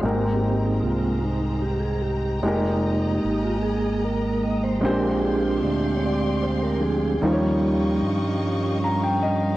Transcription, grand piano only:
\new Staff \with { instrumentName = "Grand piano" } { \time 6/8 \key aes \major \tempo 4. = 50 << { aes,4. r4. | r2. | bes,4. r4. | ees4. r8 bes''16 g''16 ees''8 | } \\ { <aes c' g' bes'>2. | <aes ees' g' bes'>2. | <aes des' d' g' c''>2. | <g ees' f' c'' des''>2. | } >> }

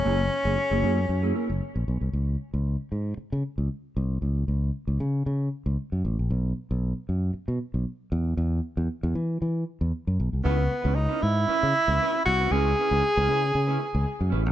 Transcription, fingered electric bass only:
\new Staff \with { instrumentName = "Fingered electric bass" } { \clef bass \time 4/4 \key cis \dorian \tempo 4 = 116 fis,,8 r16 fis,,16 r16 fis,,16 fis,8 fis,8 r16 fis,,16 r16 ais,,16 b,,16 bis,,16 | cis,8 r16 cis,8 r16 gis,8 r16 cis16 r16 cis,16 r8 bis,,8 | cis,8 cis,8 r16 cis,16 cis8 cis8 r16 cis,16 r16 fis,16 a,,16 ais,,16 | b,,8 r16 b,,8 r16 fis,8 r16 b,16 r16 b,,16 r8 e,8 |
e,8 r16 e,16 r16 e,16 e8 e8 r16 e,16 r16 fis,16 b,,16 bis,,16 | cis,8 r16 cis,8 r16 gis,8 r16 cis16 r16 cis,16 r8 bis,,8 | cis,8 r16 cis,16 r16 cis,16 cis8 cis8 r16 cis,16 r16 fis,16 a,,16 ais,,16 | }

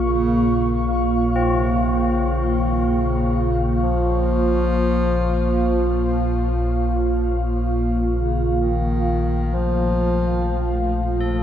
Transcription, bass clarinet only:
\new Staff \with { instrumentName = "Bass clarinet" } { \clef bass \time 4/4 \key bes \minor \tempo 4 = 63 des4 r8 c8 des8 ees8 des4 | f2. r4 | r8 des8 ees4 f4. r8 | }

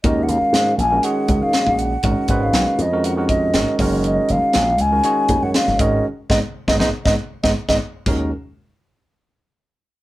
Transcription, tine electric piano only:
\new Staff \with { instrumentName = "Tine electric piano" } { \time 4/4 \key ees \minor \tempo 4 = 120 <ees aes des' ges' bes'>4. r16 <ees aes des' ges' bes'>16 <ees aes des' ges' aes'>4.~ <ees aes des' ges' aes'>16 r16 | <ees aes des' ges' bes'>8 <ees aes des' ges' ces''>4 r16 <ees aes des' ges' bes'>8 <ees aes des' ges' bes'>8. <ees aes des' ges' bes'>8 <ees aes des' ges' bes'>8~ | <ees aes des' ges' bes'>4~ <ees aes des' ges' bes'>16 r8 <ees aes des' ges' bes'>16 <ees aes des' ges' des''>4. <ees aes des' ges' bes'>8 | r8 <aes ces' ees'>16 r8 <aes ces' ees'>16 <aes ces' ees'>16 r16 <aes ces' ees'>16 r8 <aes ces' ees'>16 r16 <aes ces' ees'>16 r8 |
<ees aes des' ges' bes'>8 r2. r8 | }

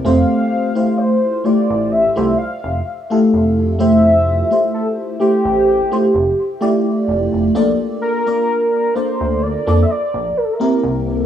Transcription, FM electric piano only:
\new Staff \with { instrumentName = "FM electric piano" } { \time 4/4 \key bes \lydian \tempo 4 = 64 <a c' f' g' c''>8. <a e' f' g' c''>8. <a e' f' g' c''>8. <a e' f' g' c''>16 r8. <a e' f' g' a'>8. | <a e' f' g' c''>8. <a e' f' g' c''>8. <a e' f' g' c''>8. <a e' f' g' c''>16 r8 <a e' f' g' d''>4 | <bes d' f' a' d''>8. <bes d' f' bes' d''>8. <bes d' f' a' d''>8. <bes d' f' a' d''>16 r8. <bes c' e' g' bes'>8. | }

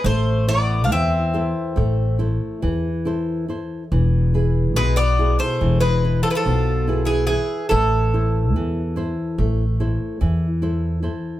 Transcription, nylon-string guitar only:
\new Staff \with { instrumentName = "Nylon-string guitar" } { \time 9/8 \key a \minor \tempo 4. = 47 a8 <e' a' e''>8 e8 <e' a' c''>8 a8 <e' a' c''>8 e8 <e' a' c''>8 <e' a' c''>8 | e8 <e' gis' b'>8 b,8 <e' gis'>8 e8 <e' b'>8 b,8 <e' gis' b'>8 <e' gis' b'>8 | a8 <e' a' c''>8 e8 <e' a' c''>8 a8 <e' a' c''>8 e8 <e' a' c''>8 <e' a' c''>8 | }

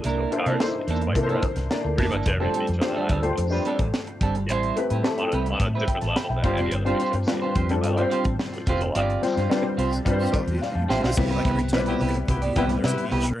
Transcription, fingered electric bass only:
\new Staff \with { instrumentName = "Fingered electric bass" } { \clef bass \time 4/4 \key c \major \tempo 4 = 108 c,8 r16 c16 r8 e,8 c8 r16 c,16 r16 d,16 f,,16 g,,16 | f,,8 r16 f,16 r8 d,8 f,8 r16 a,,16 r8 g,,8 | a,,8 r16 a,16 r8 c,8 a,8 r16 a,,16 r16 b,,16 g,,16 f,,16 | g,,8 r16 g,16 r8 f,8 g,8 r16 a,,16 r8 f,,8 |
g,,8 r16 g,16 r8 c,8 g,8 r16 e,16 r16 f,16 a,,16 b,,16 | c,8 c,8 b,,8 c,8 c,8 c,8 c16 r16 c,16 b,,16 | }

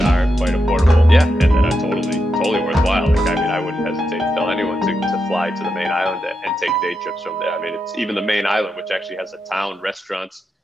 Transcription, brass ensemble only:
\new Staff \with { instrumentName = "Brass ensemble" } { \time 4/4 \key gis \minor \tempo 4 = 145 <gis gis' b' dis''>1~ | <gis gis' b' dis''>1 | <dis dis' ais' ais''>1~ | <dis dis' ais' ais''>1 |
<gis gis' b' dis''>1~ | <gis gis' b' dis''>1 | }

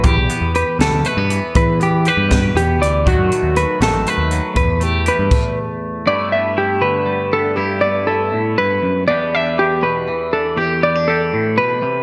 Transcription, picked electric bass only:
\new Staff \with { instrumentName = "Picked electric bass" } { \clef bass \time 6/8 \key e \minor \tempo 4. = 80 e,16 b,,16 r16 e,8 r16 d,16 d,16 r16 g,8 r16 | e4~ e16 g,8. e,8 d,8 | dis,16 fis,16 r16 dis,8 r16 a,,16 a,,16 r16 dis,8 r16 | e,4~ e,16 g,16 r4. |
r2. | r2. | r2. | r2. | }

